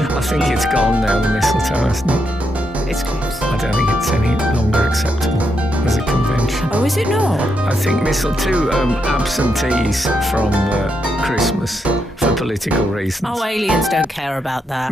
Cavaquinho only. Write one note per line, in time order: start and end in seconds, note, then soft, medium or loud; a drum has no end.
0.00 0.24 A#4 soft
0.00 0.24 D#5 medium
0.27 0.40 A#4 soft
0.27 0.41 D#5 medium
0.27 0.42 F#5 medium
0.41 0.57 F#4 soft
0.41 0.57 A#4 soft
0.41 0.56 D#5 soft
0.41 0.55 F#5 soft
0.56 0.74 A#4 soft
0.56 0.73 D#5 medium
0.56 0.73 F#5 medium
0.75 0.91 D4 soft
0.75 0.91 A4 soft
0.75 0.92 D5 medium
0.75 0.91 F5 medium
0.92 1.07 A4 soft
0.92 1.07 D5 medium
0.92 1.07 F5 medium
1.07 muted cavaquinho stroke soft
1.22 1.40 A4 soft
1.22 1.40 D5 medium
1.22 1.39 F5 medium
1.42 1.57 D4 soft
1.42 1.57 A4 soft
1.42 1.58 D5 soft
1.42 1.58 F5 soft
1.59 2.08 A4 soft
1.59 2.08 D5 medium
1.59 2.07 F5 medium
2.08 2.23 D4 soft
2.08 2.24 A4 soft
2.08 2.24 D5 soft
2.08 2.25 F5 soft
2.26 2.39 A4 soft
2.26 2.40 D5 medium
2.26 2.40 F5 medium
2.40 muted cavaquinho stroke soft
2.55 2.90 A4 soft
2.55 2.89 D5 medium
2.55 2.88 F5 medium
2.92 3.06 A4 soft
2.92 3.07 D5 medium
2.92 3.07 F5 medium
3.06 3.22 D4 soft
3.06 3.23 A4 soft
3.06 3.22 D5 soft
3.06 3.20 F5 soft
3.21 3.39 A4 soft
3.21 3.39 D5 medium
3.21 3.38 F5 medium
3.40 3.56 D4 soft
3.40 3.56 A#4 soft
3.40 3.57 F5 soft
3.40 3.57 G5 soft
3.58 3.72 A#4 soft
3.58 3.73 F5 medium
3.58 3.73 G5 medium
3.73 muted cavaquinho stroke soft
3.88 4.06 A#4 soft
3.88 4.05 F5 medium
3.88 4.04 G5 medium
4.07 4.23 D4 soft
4.07 4.23 A#4 soft
4.07 4.23 F5 soft
4.07 4.23 G5 soft
4.25 4.73 A#4 soft
4.25 4.73 F5 soft
4.25 4.73 G5 medium
4.74 4.89 D4 soft
4.74 4.89 A#4 soft
4.74 4.90 F5 soft
4.74 4.90 G5 soft
4.91 5.05 A#4 soft
4.91 5.05 F5 medium
4.91 5.06 G5 medium
5.06 muted cavaquinho stroke soft
5.20 5.55 A#4 soft
5.20 5.54 F5 medium
5.20 5.54 G5 medium
5.58 5.71 A#4 soft
5.58 5.72 F5 medium
5.58 5.72 G5 medium
5.72 5.88 D4 soft
5.72 5.88 A#4 soft
5.72 5.87 F5 soft
5.72 5.86 G5 soft
5.87 6.05 A#4 soft
5.87 6.04 F5 medium
5.87 6.04 G5 medium
6.06 6.21 D4 soft
6.06 6.22 G4 soft
6.06 6.22 C5 soft
6.06 6.22 D#5 soft
6.23 6.37 G4 medium
6.23 6.38 C5 medium
6.23 6.38 D#5 medium
6.38 muted cavaquinho stroke soft
6.53 6.71 G4 medium
6.53 6.70 C5 medium
6.53 6.70 D#5 medium
6.72 6.88 D4 soft
6.72 6.88 G4 soft
6.72 6.89 C5 soft
6.72 6.89 D#5 soft
6.91 7.39 G4 soft
6.91 7.39 C5 medium
7.39 7.54 D4 soft
7.39 7.55 G4 soft
7.39 7.55 C5 medium
7.39 7.55 D#5 soft
7.57 7.71 G4 soft
7.57 7.71 C5 medium
7.57 7.71 D#5 medium
7.71 muted cavaquinho stroke soft
7.86 8.21 G4 soft
7.86 8.20 C5 medium
7.86 8.20 D#5 medium
8.23 8.37 G4 soft
8.23 8.38 C5 medium
8.23 8.38 D#5 medium
8.37 8.53 D4 soft
8.37 8.54 G4 soft
8.37 8.52 C5 soft
8.37 8.51 D#5 soft
8.53 8.70 G4 soft
8.53 8.70 C5 medium
8.53 8.69 D#5 medium
8.72 8.87 D#4 soft
8.72 8.88 A4 soft
8.72 8.88 C5 soft
8.72 8.88 F5 medium
8.90 9.03 A4 medium
8.90 9.03 C5 medium
8.90 9.04 F5 medium
9.04 muted cavaquinho stroke soft
9.19 9.37 A4 soft
9.19 9.36 C5 medium
9.19 9.36 F5 medium
9.38 9.54 D#4 soft
9.38 9.54 A4 soft
9.38 9.54 C5 soft
9.38 9.55 F5 soft
9.56 10.05 A4 soft
9.56 10.04 C5 soft
9.56 10.04 F5 medium
10.05 10.20 D#4 soft
10.05 10.21 A4 medium
10.05 10.21 C5 soft
10.05 10.21 F5 soft
10.22 10.36 A4 soft
10.22 10.36 C5 medium
10.22 10.36 F5 medium
10.37 muted cavaquinho stroke soft
10.52 10.86 A4 medium
10.52 10.86 C5 medium
10.52 10.85 F5 medium
10.89 11.03 A4 soft
10.89 11.04 C5 medium
10.89 11.04 F5 medium
11.03 11.19 D#4 soft
11.03 11.19 A4 soft
11.03 11.18 C5 medium
11.03 11.17 F5 soft
11.18 11.36 A4 medium
11.18 11.36 C5 medium
11.18 11.35 F5 medium
11.38 11.49 A4 medium
11.38 11.49 A#4 medium
11.38 11.49 D5 medium
11.85 11.97 A4 medium
11.85 11.97 A#4 medium
11.85 11.97 D5 medium
12.22 12.32 A4 medium
12.22 12.32 A#4 medium
12.22 12.32 D5 medium
12.71 12.81 A4 medium
12.71 12.82 A#4 medium
12.71 12.82 D5 medium
13.69 13.80 A4 medium
13.69 13.80 A#4 medium
13.69 13.80 D5 medium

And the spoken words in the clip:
I think it's gone now. The mistletoe, hasn't it? it's Cliff's. I don't think it's any longer acceptable as a convention. Oh, is it not? I think mistletoe um, absentees from uh, Christmas for political reasons. Oh, aliens don't care about that.